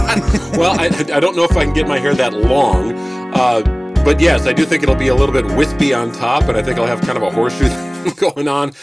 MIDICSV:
0, 0, Header, 1, 5, 480
1, 0, Start_track
1, 0, Tempo, 612245
1, 1184, Time_signature, 4, 2, 24, 8
1, 6371, End_track
2, 0, Start_track
2, 0, Title_t, "String section"
2, 0, Program_c, 0, 48
2, 0, Note_on_c, 0, 65, 75
2, 0, Note_on_c, 0, 70, 71
2, 0, Note_on_c, 0, 79, 72
2, 0, Note_on_c, 0, 85, 86
2, 1157, Note_off_c, 0, 65, 0
2, 1162, Note_on_c, 0, 66, 71
2, 1162, Note_on_c, 0, 73, 73
2, 1162, Note_on_c, 0, 82, 72
2, 1164, Note_off_c, 0, 79, 0
2, 1165, Note_off_c, 0, 70, 0
2, 3072, Note_off_c, 0, 85, 0
2, 3074, Note_off_c, 0, 66, 0
2, 3074, Note_off_c, 0, 73, 0
2, 3074, Note_off_c, 0, 82, 0
2, 3114, Note_on_c, 0, 75, 72
2, 3114, Note_on_c, 0, 85, 90
2, 3115, Note_on_c, 0, 65, 78
2, 3115, Note_on_c, 0, 80, 71
2, 5010, Note_off_c, 0, 75, 0
2, 5010, Note_off_c, 0, 80, 0
2, 5010, Note_off_c, 0, 85, 0
2, 5023, Note_on_c, 0, 72, 78
2, 5023, Note_on_c, 0, 84, 81
2, 5024, Note_on_c, 0, 80, 73
2, 6371, Note_off_c, 0, 65, 0
2, 6371, Note_off_c, 0, 72, 0
2, 6371, Note_off_c, 0, 80, 0
2, 6371, Note_off_c, 0, 84, 0
2, 6371, End_track
3, 0, Start_track
3, 0, Title_t, "Upright piano"
3, 0, Program_c, 1, 0
3, 0, Note_on_c, 1, 55, 90
3, 0, Note_on_c, 1, 58, 76
3, 0, Note_on_c, 1, 61, 85
3, 0, Note_on_c, 1, 65, 100
3, 435, Note_off_c, 1, 55, 0
3, 438, Note_off_c, 1, 58, 0
3, 440, Note_off_c, 1, 61, 0
3, 442, Note_off_c, 1, 65, 0
3, 457, Note_on_c, 1, 55, 96
3, 462, Note_on_c, 1, 58, 79
3, 466, Note_on_c, 1, 61, 86
3, 471, Note_on_c, 1, 65, 89
3, 1030, Note_off_c, 1, 55, 0
3, 1032, Note_off_c, 1, 58, 0
3, 1034, Note_off_c, 1, 61, 0
3, 1036, Note_off_c, 1, 65, 0
3, 1173, Note_on_c, 1, 54, 96
3, 1178, Note_on_c, 1, 58, 86
3, 1182, Note_on_c, 1, 61, 78
3, 1187, Note_on_c, 1, 66, 97
3, 1404, Note_off_c, 1, 54, 0
3, 1406, Note_off_c, 1, 58, 0
3, 1409, Note_off_c, 1, 61, 0
3, 1411, Note_off_c, 1, 66, 0
3, 1419, Note_on_c, 1, 54, 98
3, 1424, Note_on_c, 1, 58, 82
3, 1429, Note_on_c, 1, 61, 82
3, 1433, Note_on_c, 1, 66, 105
3, 1872, Note_off_c, 1, 54, 0
3, 1875, Note_off_c, 1, 58, 0
3, 1877, Note_off_c, 1, 61, 0
3, 1879, Note_off_c, 1, 66, 0
3, 1903, Note_on_c, 1, 54, 85
3, 1907, Note_on_c, 1, 58, 78
3, 1911, Note_on_c, 1, 61, 81
3, 1916, Note_on_c, 1, 66, 103
3, 2124, Note_off_c, 1, 54, 0
3, 2128, Note_off_c, 1, 58, 0
3, 2133, Note_off_c, 1, 61, 0
3, 2136, Note_off_c, 1, 66, 0
3, 2136, Note_on_c, 1, 54, 87
3, 2140, Note_on_c, 1, 58, 81
3, 2145, Note_on_c, 1, 61, 87
3, 2149, Note_on_c, 1, 66, 100
3, 2816, Note_off_c, 1, 54, 0
3, 2818, Note_off_c, 1, 58, 0
3, 2820, Note_off_c, 1, 61, 0
3, 2823, Note_off_c, 1, 66, 0
3, 2859, Note_on_c, 1, 54, 72
3, 2863, Note_on_c, 1, 58, 69
3, 2868, Note_on_c, 1, 61, 67
3, 2873, Note_on_c, 1, 66, 82
3, 3087, Note_off_c, 1, 54, 0
3, 3089, Note_off_c, 1, 58, 0
3, 3091, Note_off_c, 1, 61, 0
3, 3094, Note_off_c, 1, 66, 0
3, 3097, Note_on_c, 1, 53, 88
3, 3101, Note_on_c, 1, 56, 82
3, 3105, Note_on_c, 1, 61, 79
3, 3110, Note_on_c, 1, 63, 108
3, 3326, Note_off_c, 1, 53, 0
3, 3328, Note_off_c, 1, 56, 0
3, 3330, Note_off_c, 1, 61, 0
3, 3332, Note_off_c, 1, 63, 0
3, 3339, Note_on_c, 1, 53, 91
3, 3344, Note_on_c, 1, 56, 84
3, 3348, Note_on_c, 1, 61, 86
3, 3353, Note_on_c, 1, 63, 103
3, 3792, Note_off_c, 1, 53, 0
3, 3795, Note_off_c, 1, 56, 0
3, 3797, Note_off_c, 1, 61, 0
3, 3799, Note_off_c, 1, 63, 0
3, 3817, Note_on_c, 1, 53, 100
3, 3822, Note_on_c, 1, 56, 80
3, 3826, Note_on_c, 1, 61, 86
3, 3830, Note_on_c, 1, 63, 105
3, 4271, Note_off_c, 1, 53, 0
3, 4274, Note_off_c, 1, 56, 0
3, 4276, Note_off_c, 1, 61, 0
3, 4278, Note_off_c, 1, 63, 0
3, 4299, Note_on_c, 1, 53, 99
3, 4304, Note_on_c, 1, 56, 84
3, 4308, Note_on_c, 1, 61, 88
3, 4313, Note_on_c, 1, 63, 105
3, 4871, Note_off_c, 1, 53, 0
3, 4873, Note_off_c, 1, 56, 0
3, 4875, Note_off_c, 1, 61, 0
3, 4877, Note_off_c, 1, 63, 0
3, 5014, Note_on_c, 1, 53, 100
3, 5018, Note_on_c, 1, 56, 80
3, 5023, Note_on_c, 1, 60, 81
3, 5027, Note_on_c, 1, 65, 101
3, 5240, Note_off_c, 1, 53, 0
3, 5244, Note_off_c, 1, 56, 0
3, 5249, Note_off_c, 1, 60, 0
3, 5251, Note_off_c, 1, 65, 0
3, 5252, Note_on_c, 1, 53, 96
3, 5256, Note_on_c, 1, 56, 83
3, 5261, Note_on_c, 1, 60, 76
3, 5266, Note_on_c, 1, 65, 101
3, 5709, Note_off_c, 1, 53, 0
3, 5711, Note_off_c, 1, 56, 0
3, 5713, Note_off_c, 1, 60, 0
3, 5716, Note_off_c, 1, 65, 0
3, 5737, Note_on_c, 1, 53, 88
3, 5742, Note_on_c, 1, 56, 87
3, 5746, Note_on_c, 1, 60, 87
3, 5751, Note_on_c, 1, 65, 93
3, 5965, Note_off_c, 1, 53, 0
3, 5968, Note_off_c, 1, 56, 0
3, 5970, Note_off_c, 1, 60, 0
3, 5973, Note_off_c, 1, 65, 0
3, 5977, Note_on_c, 1, 53, 94
3, 5982, Note_on_c, 1, 56, 82
3, 5986, Note_on_c, 1, 60, 86
3, 5991, Note_on_c, 1, 65, 102
3, 6371, Note_off_c, 1, 53, 0
3, 6371, Note_off_c, 1, 56, 0
3, 6371, Note_off_c, 1, 60, 0
3, 6371, Note_off_c, 1, 65, 0
3, 6371, End_track
4, 0, Start_track
4, 0, Title_t, "Upright bass"
4, 0, Program_c, 2, 32
4, 0, Note_on_c, 2, 29, 93
4, 674, Note_off_c, 2, 29, 0
4, 1187, Note_on_c, 2, 30, 99
4, 1393, Note_off_c, 2, 30, 0
4, 3107, Note_on_c, 2, 37, 108
4, 3442, Note_off_c, 2, 37, 0
4, 3827, Note_on_c, 2, 32, 93
4, 4514, Note_off_c, 2, 32, 0
4, 5026, Note_on_c, 2, 29, 100
4, 5233, Note_off_c, 2, 29, 0
4, 6371, End_track
5, 0, Start_track
5, 0, Title_t, "Drums"
5, 221, Note_on_c, 9, 36, 90
5, 299, Note_off_c, 9, 36, 0
5, 710, Note_on_c, 9, 38, 118
5, 712, Note_on_c, 9, 40, 97
5, 789, Note_off_c, 9, 38, 0
5, 791, Note_off_c, 9, 40, 0
5, 1186, Note_on_c, 9, 36, 116
5, 1265, Note_off_c, 9, 36, 0
5, 1671, Note_on_c, 9, 38, 123
5, 1673, Note_on_c, 9, 40, 99
5, 1749, Note_off_c, 9, 38, 0
5, 1751, Note_off_c, 9, 40, 0
5, 1908, Note_on_c, 9, 36, 92
5, 1986, Note_off_c, 9, 36, 0
5, 2141, Note_on_c, 9, 36, 92
5, 2220, Note_off_c, 9, 36, 0
5, 2630, Note_on_c, 9, 38, 118
5, 2632, Note_on_c, 9, 40, 99
5, 2708, Note_off_c, 9, 38, 0
5, 2711, Note_off_c, 9, 40, 0
5, 2866, Note_on_c, 9, 36, 97
5, 2944, Note_off_c, 9, 36, 0
5, 3102, Note_on_c, 9, 42, 96
5, 3106, Note_on_c, 9, 36, 117
5, 3181, Note_off_c, 9, 42, 0
5, 3185, Note_off_c, 9, 36, 0
5, 3349, Note_on_c, 9, 42, 49
5, 3349, Note_on_c, 9, 82, 52
5, 3428, Note_off_c, 9, 42, 0
5, 3428, Note_off_c, 9, 82, 0
5, 3583, Note_on_c, 9, 42, 79
5, 3590, Note_on_c, 9, 38, 127
5, 3592, Note_on_c, 9, 40, 102
5, 3661, Note_off_c, 9, 42, 0
5, 3668, Note_off_c, 9, 38, 0
5, 3670, Note_off_c, 9, 40, 0
5, 3820, Note_on_c, 9, 82, 52
5, 3827, Note_on_c, 9, 36, 95
5, 3898, Note_off_c, 9, 82, 0
5, 3905, Note_off_c, 9, 36, 0
5, 4058, Note_on_c, 9, 42, 99
5, 4061, Note_on_c, 9, 36, 90
5, 4136, Note_off_c, 9, 42, 0
5, 4139, Note_off_c, 9, 36, 0
5, 4301, Note_on_c, 9, 42, 54
5, 4301, Note_on_c, 9, 82, 54
5, 4379, Note_off_c, 9, 42, 0
5, 4379, Note_off_c, 9, 82, 0
5, 4540, Note_on_c, 9, 42, 81
5, 4549, Note_on_c, 9, 38, 122
5, 4551, Note_on_c, 9, 40, 99
5, 4618, Note_off_c, 9, 42, 0
5, 4628, Note_off_c, 9, 38, 0
5, 4630, Note_off_c, 9, 40, 0
5, 4783, Note_on_c, 9, 82, 49
5, 4861, Note_off_c, 9, 82, 0
5, 5022, Note_on_c, 9, 42, 94
5, 5026, Note_on_c, 9, 36, 117
5, 5100, Note_off_c, 9, 42, 0
5, 5104, Note_off_c, 9, 36, 0
5, 5269, Note_on_c, 9, 82, 51
5, 5347, Note_off_c, 9, 82, 0
5, 5503, Note_on_c, 9, 42, 81
5, 5509, Note_on_c, 9, 38, 123
5, 5511, Note_on_c, 9, 40, 103
5, 5581, Note_off_c, 9, 42, 0
5, 5588, Note_off_c, 9, 38, 0
5, 5590, Note_off_c, 9, 40, 0
5, 5740, Note_on_c, 9, 82, 51
5, 5819, Note_off_c, 9, 82, 0
5, 5977, Note_on_c, 9, 42, 97
5, 5980, Note_on_c, 9, 36, 91
5, 6056, Note_off_c, 9, 42, 0
5, 6059, Note_off_c, 9, 36, 0
5, 6221, Note_on_c, 9, 42, 54
5, 6221, Note_on_c, 9, 82, 54
5, 6299, Note_off_c, 9, 42, 0
5, 6299, Note_off_c, 9, 82, 0
5, 6371, End_track
0, 0, End_of_file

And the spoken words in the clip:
well, I, I don't know if I can get my hair that long. Uh, but yes, I do think it'll be a little bit wispy on top, and I think I'll have kind of a horseshoe thing going on.